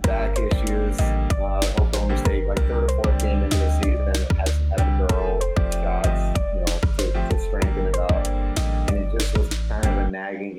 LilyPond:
<<
  \new Staff \with { instrumentName = "Synth pluck" } { \time 4/4 \key g \minor \tempo 4 = 95 bes'16 r16 c''16 d''16 r8 ees''16 r16 d''8. r16 c''16 r16 bes'16 r16 | bes'16 r16 c''16 d''16 r8 ees''16 r16 d''8. r4 r16 | a'16 r16 c''16 d''16 r8 ees''16 r16 d''8. r16 c''16 r16 a'16 r16 | bes'16 r16 c''16 d''16 r8 ees''16 r16 d''8. r4 r16 | }
  \new Staff \with { instrumentName = "Grand piano" } { \time 4/4 \key g \minor <d g bes g'>16 r8 <d g bes g'>8. <d g bes g'>8 r4 r16 <d g bes g'>16 r8 | <d g c' g'>16 r8 <d g c' g'>8. <d g c' g'>8 r4. <d g c' g'>16 r16 | <f a c' g'>16 r8 <f a c' g'>8. <f a c' g'>8 r4 r16 <f a c' g'>16 r8 | <d g bes g'>16 r8 <d g bes g'>8. <d g bes g'>8 r4. <d g bes g'>16 r16 | }
  \new Staff \with { instrumentName = "808-style bass" } { \clef bass \time 4/4 \key g \minor g,,8. g,,8. a,,8 g,,8. a,,8. g,,8 | c,8. c,8. d,8 c,8. d,8. c,8 | f,,8. f,,8. g,,8 f,,8. g,,8. f,,8 | g,,8. g,,8. a,,8 g,,8. a,,8. g,,8 | }
  \new DrumStaff \with { instrumentName = "Drums" } \drummode { \time 4/4 <hh bd>8 hh16 bd16 hh8 hh8 <hh bd>8 <hh sn>16 <bd ss>16 <hh sn>8 <hh bd>8 | <hh bd>8 hh16 bd16 hh8 <hh sn>8 <hh bd>8 <hh sn>16 <bd ss>16 <hh sn>8 hh8 | <hh bd>8 hh16 bd16 hh8 hh8 <hh bd>8 <hh sn>16 <bd ss>16 <hh sn>8 <hh bd>8 | <hh bd>8 hh16 bd16 hh8 <hh sn>8 <hh bd>8 <hh sn>16 <bd ss>16 <hh sn>8 hh8 | }
>>